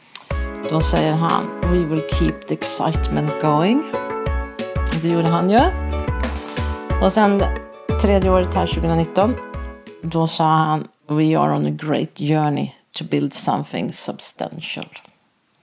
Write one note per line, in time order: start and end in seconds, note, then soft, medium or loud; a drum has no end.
0.30 0.76 G#3 medium
0.30 0.76 C#4 medium
0.30 0.76 E4 medium
0.30 0.76 G#4 medium
0.30 0.59 C#5 loud
0.30 kick loud
0.63 0.76 E4 medium
0.63 0.77 G#4 medium
0.63 0.77 C#5 medium
0.80 1.25 G#3 medium
0.80 1.26 C#4 medium
0.80 1.26 E4 medium
0.80 1.26 G#4 medium
0.80 0.94 B4 medium
0.80 kick medium
0.97 snare loud
0.97 clap medium
1.29 1.60 G#3 medium
1.29 1.60 C#4 medium
1.29 1.42 E4 medium
1.29 1.60 E4 medium
1.29 1.60 G#4 medium
1.29 1.43 G#4 medium
1.29 1.44 B4 medium
1.29 1.43 C#5 medium
1.29 snare loud
1.29 clap medium
1.62 1.76 G#3 medium
1.62 1.76 C#4 medium
1.62 1.76 E4 medium
1.62 1.76 G#4 loud
1.62 1.77 C#5 medium
1.62 kick medium
1.95 2.08 E4 medium
1.95 2.09 G#4 medium
1.95 2.09 C#5 medium
2.12 2.26 G#3 medium
2.12 2.26 C#4 medium
2.12 2.26 E4 medium
2.12 2.26 G#4 medium
2.12 2.26 C#5 medium
2.12 kick medium
2.29 cross-stick medium
2.61 2.74 E4 medium
2.61 2.76 G#4 medium
2.61 2.74 G#4 medium
2.61 2.75 C#5 loud
2.94 3.40 A3 medium
2.94 3.40 C#4 medium
2.94 3.40 F#4 medium
2.94 3.40 A4 loud
2.94 kick loud
3.27 3.40 F#4 medium
3.27 3.42 A4 medium
3.27 3.40 A4 medium
3.27 3.41 C#5 medium
3.43 3.89 A3 medium
3.43 3.89 C#4 medium
3.43 3.89 F#4 medium
3.43 3.90 A4 medium
3.93 4.23 A3 medium
3.93 4.24 C#4 medium
3.93 4.06 F#4 medium
3.93 4.24 F#4 medium
3.93 4.24 A4 medium
3.93 4.06 A4 medium
3.93 4.08 B4 medium
3.93 4.07 C#5 medium
4.10 4.24 A4 medium
4.26 4.40 A3 medium
4.26 4.40 C#4 medium
4.26 4.40 F#4 medium
4.26 4.40 A4 loud
4.26 4.41 C#5 medium
4.26 kick medium
4.59 4.72 F#4 medium
4.59 4.72 A4 medium
4.59 4.73 C#5 medium
4.59 snare medium
4.75 4.89 A3 medium
4.75 4.89 C#4 medium
4.75 4.89 F#4 medium
4.75 4.90 A4 medium
4.75 4.90 C#5 medium
4.75 kick medium
4.92 cross-stick medium
4.92 snare loud
4.92 clap medium
5.08 5.22 A3 medium
5.08 5.22 C#4 medium
5.08 5.22 F#4 medium
5.08 5.23 A4 medium
5.25 5.38 F#4 medium
5.25 5.39 A4 medium
5.25 5.38 A4 loud
5.25 5.39 C#5 medium
5.58 6.01 D2 loud
5.58 6.04 A3 medium
5.58 6.04 D4 medium
5.58 6.04 F#4 medium
5.58 6.04 A4 loud
5.58 5.87 C#5 loud
5.58 kick loud
5.91 6.04 F#4 medium
5.91 6.04 A4 medium
5.91 6.05 D5 medium
6.07 6.36 C#2 medium
6.07 6.53 A3 medium
6.07 6.53 D4 medium
6.07 6.53 F#4 medium
6.07 6.53 A4 medium
6.07 6.22 B4 medium
6.07 kick medium
6.24 snare loud
6.24 clap medium
6.57 6.71 D2 medium
6.57 6.87 A3 medium
6.57 6.87 D4 medium
6.57 6.70 F#4 medium
6.57 6.87 F#4 medium
6.57 6.88 A4 medium
6.57 6.70 A4 medium
6.57 6.71 B4 medium
6.57 6.70 D5 medium
6.57 snare loud
6.57 clap medium
6.90 7.04 A3 medium
6.90 7.04 D4 medium
6.90 7.04 F#4 medium
6.90 7.04 A4 loud
6.90 7.04 C#5 medium
6.90 kick medium
7.23 7.35 F#4 medium
7.23 7.36 A4 medium
7.23 7.36 D5 loud
7.39 7.53 A3 medium
7.39 7.53 D4 medium
7.39 7.53 F#4 medium
7.39 7.53 A4 medium
7.39 7.54 C#5 medium
7.39 kick medium
7.56 cross-stick medium
7.88 8.17 D2 loud
7.88 8.01 F#4 medium
7.88 8.03 A4 medium
7.88 8.02 A4 medium
7.88 8.02 D5 medium
8.22 8.64 E2 loud
8.22 8.67 G#3 medium
8.22 8.67 B3 medium
8.22 8.67 E4 medium
8.22 8.68 G#4 medium
8.22 kick loud
8.54 8.67 E4 medium
8.54 8.68 G#4 medium
8.54 8.69 B4 medium
8.54 8.68 B4 loud
8.71 9.00 D2 medium
8.71 9.17 G#3 medium
8.71 9.17 B3 medium
8.71 9.17 E4 medium
8.71 9.17 G#4 medium
8.71 kick medium
9.20 9.35 E2 medium
9.20 9.51 G#3 medium
9.20 9.51 B3 medium
9.20 9.33 E4 medium
9.20 9.51 E4 medium
9.20 9.51 G#4 medium
9.20 9.34 G#4 medium
9.20 9.34 B4 medium
9.20 9.35 C#5 medium
9.37 9.52 B4 medium
9.54 9.67 G#3 medium
9.54 9.68 B3 medium
9.54 9.68 E4 medium
9.54 9.68 G#4 loud
9.54 9.68 C#5 medium
9.54 kick medium
9.86 9.99 E4 medium
9.86 10.00 G#4 medium
9.86 10.00 B4 loud
9.86 snare medium
10.03 10.17 G#3 medium
10.03 10.17 B3 medium
10.03 10.17 E4 medium
10.03 10.17 G#4 medium
10.03 10.18 C#5 medium
10.03 kick medium
10.20 cross-stick medium
10.20 snare loud
10.20 clap medium
10.36 10.50 G#3 medium
10.36 10.50 B3 medium
10.36 10.50 E4 medium
10.36 10.50 G#4 medium
10.52 10.81 D2 medium
10.52 10.65 E4 medium
10.52 10.66 G#4 medium
10.52 10.67 B4 medium
10.52 10.66 B4 loud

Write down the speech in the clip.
Då säger han We will keep the excitement going. Det gjorde han ju. Och sen tredje året här 2019. Då sa han We are on a great journey to build something substantial.